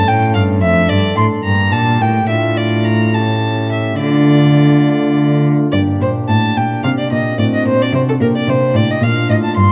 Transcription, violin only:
0.08 0.34 G5 medium
0.35 0.43 F5 medium
0.62 0.90 E5 medium
0.89 1.16 D5 medium
1.16 1.24 C6 medium
1.44 1.74 A#5 medium
1.72 2.03 A5 medium
2.01 2.28 G5 medium
2.29 2.59 E5 medium
2.57 2.86 D5 medium
2.85 3.15 A#5 medium
3.14 3.70 A5 medium
3.72 3.99 E5 medium
4.00 5.41 D5 medium
5.72 5.80 D5 medium
6.01 6.09 C5 medium
6.29 6.58 A5 medium
6.57 6.83 G5 medium
6.84 6.89 F5 medium
6.99 7.12 D5 medium
7.12 7.38 D#5 medium
7.39 7.44 D5 medium
7.54 7.67 D#5 medium
7.68 7.84 C5 medium
7.82 7.94 D5 medium
7.95 8.00 C5 medium
8.09 8.14 A4 medium
8.21 8.26 A#4 medium
8.36 8.51 D5 medium
8.49 8.78 C5 medium
8.76 8.92 D5 medium
8.91 9.05 D#5 medium
9.03 9.29 F5 medium
9.30 9.35 D#5 medium
9.44 9.56 A5 medium
9.57 9.71 C6 medium

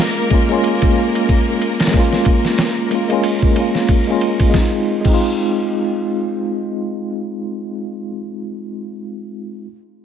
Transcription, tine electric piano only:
0.00 0.26 G#3 medium
0.00 0.27 A#3 medium
0.00 0.29 C#4 medium
0.00 0.30 F4 medium
0.30 0.44 G#3 medium
0.30 0.45 A#3 medium
0.30 0.46 C#4 medium
0.34 0.47 F4 medium
0.49 0.64 G#3 medium
0.49 0.64 A#3 medium
0.49 0.65 C#4 medium
0.53 0.66 F4 medium
1.91 2.87 G#3 medium
1.91 2.88 A#3 medium
1.97 2.90 C#4 medium
1.97 2.91 F4 medium
2.91 3.05 G#3 medium
2.91 3.06 A#3 medium
2.91 3.07 C#4 medium
2.95 3.07 F4 medium
3.09 3.24 G#3 medium
3.09 3.25 A#3 medium
3.09 3.26 C#4 medium
3.13 3.26 F4 medium
3.56 4.03 G#3 medium
3.56 4.04 A#3 medium
3.56 4.04 C#4 medium
3.60 4.05 F4 medium
4.07 4.48 G#3 medium
4.07 4.52 A#3 medium
4.07 4.52 C#4 medium
4.12 4.53 F4 medium
4.49 4.72 G#3 medium
4.54 4.74 C4 medium
4.58 4.76 D#4 medium
4.62 4.79 F4 medium
5.01 8.03 G#3 medium
5.05 8.07 C4 medium
5.09 8.11 D#4 medium
5.14 8.16 F4 medium

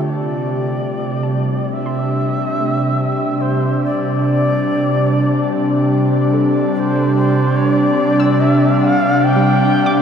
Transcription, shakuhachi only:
0.02 0.14 C#5 medium
0.14 1.74 D5 medium
1.72 3.42 E5 loud
3.40 3.83 C5 medium
3.85 6.29 D5 medium
6.74 6.80 D5 medium
6.79 7.13 C5 medium
7.16 7.58 C5 medium
7.56 7.69 C#5 medium
7.69 8.42 D5 medium
8.40 8.83 E5 medium
8.82 9.25 F5 medium
8.82 8.87 G5 medium
9.24 10.02 G5 loud

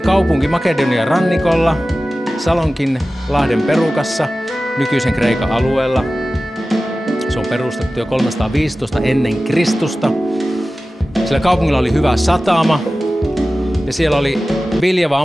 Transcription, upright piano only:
0.03 0.32 A3 medium
0.03 0.32 B3 medium
0.03 0.33 E4 medium
0.03 0.33 F#4 medium
1.14 2.21 D3 medium
1.14 1.87 A3 medium
1.14 1.88 C#4 medium
1.14 1.89 F#4 medium
1.88 2.35 A3 medium
1.88 2.35 C#4 soft
1.88 2.36 D4 soft
1.88 2.36 F#4 medium
3.37 3.83 A3 medium
3.37 3.84 C#4 medium
3.37 3.84 D4 medium
3.37 3.84 F#4 medium
5.21 5.69 C3 medium
5.21 5.68 A3 medium
5.21 5.69 D#4 medium
5.21 5.69 G4 medium
5.95 6.24 A3 medium
5.95 6.25 B3 medium
5.95 6.25 D4 medium
5.95 6.25 F#4 medium
7.06 8.13 A3 medium
7.06 8.13 B3 medium
7.06 8.13 D4 medium
7.06 8.13 F#4 medium
8.92 9.00 G#3 medium
8.92 9.98 C#4 medium
8.92 9.98 E4 medium
8.92 9.99 G#4 medium
8.98 10.01 A3 medium
10.03 10.59 A3 loud
10.03 10.59 C#4 medium
10.03 10.59 E4 medium
10.03 10.60 F#4 loud
11.15 11.51 C#5 medium
11.15 11.50 E5 medium
11.52 11.73 A4 medium
11.52 11.74 C#5 medium
11.74 11.95 F#4 medium
11.74 12.10 A4 medium
11.88 12.94 A3 medium
11.88 12.95 B3 medium
11.88 12.64 E4 medium
11.88 11.98 F4 medium
11.96 12.67 F#4 medium
12.86 12.99 G#4 medium
12.86 13.00 B4 medium
13.00 13.22 E4 medium
13.00 13.22 G#4 medium
13.23 13.36 D4 medium
13.23 13.37 F#4 medium
13.36 13.83 A3 medium
13.36 13.83 C#4 medium
13.36 13.84 D4 medium
13.36 13.84 F#4 medium
14.12 14.47 G#4 medium
14.12 14.47 B4 medium
14.48 14.70 A4 medium
14.48 14.70 C#5 medium
14.71 14.80 F#4 soft
14.71 14.80 A4 medium

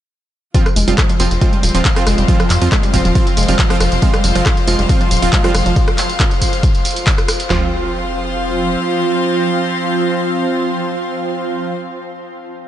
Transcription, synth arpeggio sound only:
0.54 0.63 F3 medium
0.76 0.82 G#3 medium
0.88 0.96 G3 medium
0.98 1.01 F3 medium
1.09 1.15 F3 loud
1.20 1.28 F3 medium
1.41 1.47 G#3 medium
1.53 1.61 G3 medium
1.63 1.67 F3 medium
1.74 1.80 F3 loud
1.85 1.94 F3 medium
2.07 2.12 G#3 medium
2.18 2.26 G3 medium
2.28 2.32 F3 medium
2.40 2.45 F3 loud
2.50 2.59 F3 medium
2.72 2.78 G#3 medium
2.83 2.91 G3 medium
2.93 2.97 F3 medium
3.05 3.10 F3 loud
3.15 3.24 F3 medium
3.37 3.43 G#3 medium
3.48 3.56 G3 medium
3.59 3.62 F3 medium
3.70 3.75 F3 loud
3.80 3.89 F3 medium
4.02 4.08 G#3 medium
4.14 4.22 G3 medium
4.24 4.27 F3 medium
4.35 4.41 F3 loud
4.46 4.54 F3 medium
4.67 4.73 G#3 medium
4.79 4.87 G3 medium
4.89 4.93 F3 medium
5.01 5.06 F3 loud
5.11 5.20 F3 medium
5.33 5.39 G#3 medium
5.44 5.52 G3 medium
5.55 5.58 F3 medium
5.66 5.71 F3 loud
7.50 7.70 F3 loud

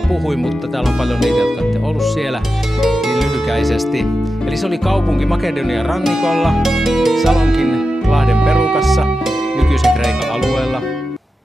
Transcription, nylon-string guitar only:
0.03 0.80 E3 medium
0.43 1.05 D4 soft
0.43 1.06 E4 soft
0.43 1.06 G#4 soft
0.83 1.59 B2 medium
1.20 1.52 D4 soft
1.20 1.52 E4 soft
1.20 1.52 G#4 soft
1.59 2.37 A3 medium
1.98 2.63 E4 soft
1.98 2.63 A4 soft
1.98 2.63 C#5 medium
2.38 3.16 E3 medium
2.77 3.10 E4 soft
2.77 3.10 A4 soft
2.77 3.10 C#5 soft
3.18 3.97 D3 medium
3.57 4.24 D4 soft
3.57 4.24 F4 soft
3.57 4.24 A4 soft
3.99 4.79 A3 medium
4.40 4.74 D4 soft
4.40 4.74 F4 soft
4.40 4.74 A4 soft
4.82 6.40 F3 medium
5.22 5.62 D4 soft
5.63 6.02 F4 soft
6.03 6.43 D4 medium
6.44 7.21 E3 medium
6.84 7.22 B3 medium
7.22 7.61 E3 soft
7.61 8.01 B3 medium
8.01 9.56 A3 medium
8.42 8.81 E4 soft
8.82 9.21 G4 soft
9.21 9.60 E4 medium
9.62 11.16 D3 medium
10.00 10.40 A3 medium
10.41 10.81 C4 soft
10.82 11.16 F#4 medium

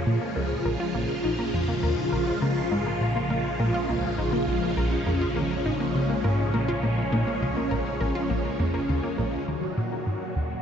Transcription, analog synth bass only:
0.07 0.19 A#2 medium
0.36 0.56 C#2 medium
0.65 0.77 A#1 medium
0.95 1.07 A#1 loud
1.24 1.44 A#1 medium
1.54 1.73 F2 medium
1.83 1.95 D#2 medium
2.12 2.32 A#1 medium
2.42 2.62 C#3 medium
2.71 2.99 G#2 loud
3.01 3.20 A#2 medium
3.30 3.50 A#2 medium
3.59 3.71 A#2 loud
3.89 4.09 C#2 medium
4.18 4.30 A#1 medium
4.48 4.60 A#1 loud
4.77 4.97 A#1 loud
5.06 5.26 F2 medium
5.36 5.48 D#2 medium
5.65 5.85 A#1 medium
5.95 6.15 C#3 medium
6.24 6.52 G#2 medium
6.54 6.74 A#2 medium
6.83 7.03 A#2 medium
7.12 7.24 A#2 loud
7.42 7.62 C#2 medium
7.71 7.83 A#1 medium
8.01 8.13 A#1 loud
8.30 8.50 A#1 medium
8.60 8.79 F2 medium
8.89 9.01 D#2 medium
9.18 9.38 A#1 medium
9.48 9.68 D#2 loud
9.77 9.97 A#2 medium
10.06 10.18 G#2 medium
10.36 10.56 D#2 medium

